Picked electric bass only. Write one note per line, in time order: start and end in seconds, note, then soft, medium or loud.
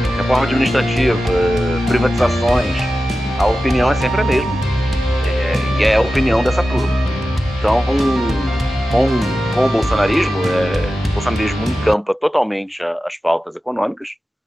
0.05 0.62 A#1 medium
0.65 0.93 A#1 medium
0.96 1.24 A#1 medium
1.27 1.55 A#1 loud
1.56 1.85 A#1 medium
1.87 2.15 A#1 medium
2.18 2.50 F2 medium
2.49 2.77 C2 loud
2.79 3.07 C2 medium
3.10 3.67 C2 medium
3.71 3.99 C2 loud
4.00 4.29 C2 medium
4.31 4.59 G1 medium
4.62 4.90 C2 medium
4.93 5.50 C2 loud
5.53 5.82 C2 medium
5.84 6.12 C2 medium
6.15 6.43 C2 loud
6.46 6.74 C2 medium
6.76 7.04 C2 medium
7.06 7.34 G2 medium
7.38 7.64 C2 medium
7.68 7.94 C2 medium
7.99 8.25 C2 medium
8.29 8.56 C2 medium
8.60 8.86 C2 medium
8.90 9.17 C2 medium
9.21 9.73 A1 medium
9.83 10.35 G1 medium
10.44 10.70 G1 medium
10.74 11.01 G1 medium
11.05 11.31 D2 medium
11.35 11.61 G1 medium
11.67 11.93 D2 medium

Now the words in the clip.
reforma administrativa, privatizações, a opinião é sempre a mesma. É, e é a opinião dessa turma. Então, com, com o bolsonarismo, é, o bolsonarismo encampa totalmente as pautas econômicas